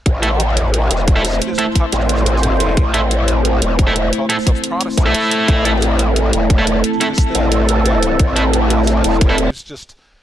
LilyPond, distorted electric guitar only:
\new Staff \with { instrumentName = "Distorted electric guitar" } { \time 4/4 \key a \minor \tempo 4 = 177 r8 <a e' a'>16 r2 r8 <a e' a'>16 r8 | r8 <a e' a'>16 r2. r16 | r8 <a e' a'>16 r2 r8 <a e' a'>16 r8 | r8 <a e' a'>16 r2 <a e' a'>4~ <a e' a'>16~ |
<a e' a'>8 <a e' a'>16 r2 r8 <a e' a'>16 r8 | r8 <a e' a'>16 r2. r16 | r8 <a e' a'>16 r2 r8 <a e' a'>16 r8 | }